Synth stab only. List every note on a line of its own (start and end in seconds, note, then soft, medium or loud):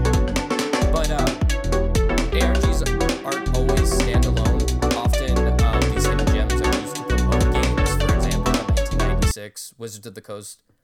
0.05 0.12 B3 medium
0.05 0.12 D4 medium
0.05 0.12 F#4 medium
0.05 0.12 A4 medium
0.05 0.12 C#5 loud
0.13 0.31 B3 medium
0.13 0.31 D4 medium
0.13 0.31 F#4 medium
0.13 0.31 A4 medium
0.13 0.31 C#5 loud
0.50 0.58 B3 medium
0.50 0.58 D4 medium
0.50 0.58 F#4 medium
0.50 0.58 A4 medium
0.50 0.58 C#5 medium
0.73 0.80 B3 medium
0.73 0.80 D4 medium
0.73 0.80 F#4 medium
0.73 0.80 A4 medium
0.73 0.80 C#5 medium
0.81 0.99 B3 medium
0.81 1.00 E4 medium
0.81 1.00 F#4 medium
0.81 1.00 G4 medium
0.81 1.00 C#5 medium
1.18 1.33 B3 medium
1.18 1.33 E4 medium
1.18 1.33 F#4 medium
1.18 1.33 G4 medium
1.18 1.33 E5 loud
1.72 1.85 B3 medium
1.72 1.85 E4 medium
1.72 1.85 F#4 medium
1.72 1.85 G4 medium
1.72 1.85 C#5 medium
2.09 2.24 B3 medium
2.09 2.24 E4 medium
2.09 2.24 F#4 medium
2.09 2.24 G4 medium
2.09 2.24 C#5 medium
2.40 2.59 B3 medium
2.40 2.59 E4 medium
2.40 2.59 F#4 medium
2.40 2.59 G4 medium
2.40 2.59 C#5 medium
2.63 2.76 B3 medium
2.63 2.76 E4 medium
2.63 2.76 F#4 medium
2.63 2.76 G4 medium
2.63 2.76 C#5 loud
3.00 3.15 B3 medium
3.00 3.15 E4 medium
3.00 3.15 F#4 medium
3.00 3.15 G4 medium
3.00 3.15 C#5 loud
3.69 3.76 B3 medium
3.69 3.76 E4 medium
3.69 3.76 F#4 medium
3.69 3.76 G4 medium
3.69 3.76 C#5 medium
3.77 3.89 B3 medium
3.77 3.89 E4 medium
3.77 3.89 F#4 medium
3.77 3.89 G4 medium
3.77 3.89 C#5 medium
3.91 3.99 B3 medium
3.91 3.99 E4 medium
3.91 3.99 F#4 medium
3.91 3.99 G4 medium
3.91 3.99 C#5 medium
4.14 4.29 B3 medium
4.14 4.29 E4 medium
4.14 4.29 F#4 medium
4.14 4.29 G4 medium
4.14 4.29 C#5 loud
4.45 4.63 B3 medium
4.45 4.63 D4 medium
4.45 4.63 F#4 medium
4.45 4.63 A4 medium
4.45 4.63 C#5 medium
4.82 4.97 B3 medium
4.82 4.97 D4 medium
4.82 4.97 F#4 medium
4.82 4.97 A4 medium
4.82 4.97 D5 medium
5.36 5.49 B3 medium
5.36 5.49 D4 medium
5.36 5.49 F#4 medium
5.36 5.49 A4 medium
5.36 5.49 C#5 medium
5.73 5.88 B3 medium
5.73 5.88 D4 medium
5.73 5.88 F#4 medium
5.73 5.88 A4 medium
5.73 5.88 C#5 medium
6.04 6.22 B3 medium
6.04 6.22 D4 medium
6.04 6.22 F#4 medium
6.04 6.22 A4 medium
6.04 6.22 C#5 medium
6.27 6.40 B3 medium
6.27 6.40 D4 medium
6.27 6.40 F#4 medium
6.27 6.40 A4 medium
6.27 6.40 C#5 loud
6.64 6.79 B3 medium
6.64 6.79 D4 medium
6.64 6.79 F#4 medium
6.64 6.79 A4 medium
6.64 6.79 C#5 loud
7.32 7.39 B3 medium
7.32 7.39 D4 medium
7.32 7.39 F#4 medium
7.32 7.39 A4 medium
7.32 7.39 C#5 loud
7.41 7.53 B3 medium
7.41 7.53 D4 medium
7.41 7.53 F#4 medium
7.41 7.53 A4 medium
7.41 7.53 C#5 medium
7.55 7.62 B3 medium
7.55 7.62 D4 medium
7.55 7.62 F#4 medium
7.55 7.62 A4 medium
7.55 7.62 C#5 medium
7.77 7.92 B3 medium
7.77 7.92 D4 medium
7.77 7.92 F#4 medium
7.77 7.92 A4 medium
7.77 7.92 C#5 loud
8.09 8.27 B3 medium
8.09 8.27 E4 medium
8.09 8.27 F#4 medium
8.09 8.27 G4 medium
8.09 8.27 C#5 medium
8.46 8.60 B3 medium
8.46 8.60 E4 medium
8.46 8.60 F#4 medium
8.46 8.60 G4 medium
8.46 8.60 E5 loud
9.00 9.12 B3 medium
9.00 9.12 E4 medium
9.00 9.13 F#4 medium
9.00 9.12 G4 medium
9.00 9.12 C#5 medium